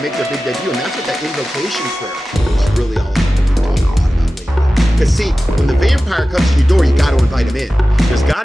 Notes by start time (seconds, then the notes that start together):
Already playing: B3 F#4 D5 E5, riser
0.14 E5, snare, closed hi-hat
0.25 closed hi-hat
0.34 kick, snare, closed hi-hat
0.54 C#5, snare, open hi-hat
0.75 F#5, kick, snare, closed hi-hat
0.85 snare
0.95 snare
1.05 snare, closed hi-hat
1.15 kick, snare, closed hi-hat
1.25 snare
1.35 snare
1.46 snare
1.55 B5, kick, snare, closed hi-hat, swell
1.66 snare
1.75 C#6, snare, closed hi-hat
1.86 snare, closed hi-hat
2.16 C#6, snare
2.26 snare
2.36 F#1, kick, closed hi-hat, crash, impact
2.47 cross-stick
2.67 G#1, closed hi-hat
2.76 closed hi-hat
2.96 kick, cross-stick
3.16 F#1, snare, closed hi-hat
3.37 closed hi-hat
3.47 closed hi-hat
3.57 F#1, closed hi-hat
3.77 kick, open hi-hat
3.97 E1, kick, closed hi-hat
4.28 closed hi-hat
4.37 closed hi-hat
4.48 C#2
4.57 cross-stick
4.68 A1
4.77 snare, closed hi-hat
4.98 closed hi-hat
5.08 kick, closed hi-hat
5.18 closed hi-hat
5.28 E1
5.38 open hi-hat
5.49 F#1
5.58 C#2, kick, closed hi-hat
5.69 cross-stick
5.89 D2, closed hi-hat
5.98 closed hi-hat
6.18 kick, cross-stick
6.38 C#2, snare, closed hi-hat
6.59 closed hi-hat
6.69 closed hi-hat
6.79 C#2, closed hi-hat
6.99 kick, open hi-hat
7.19 B1, kick, closed hi-hat
7.50 closed hi-hat
7.59 closed hi-hat
7.70 G#1
7.79 cross-stick
7.90 G#1
8.00 snare, closed hi-hat
8.10 C#2
8.20 closed hi-hat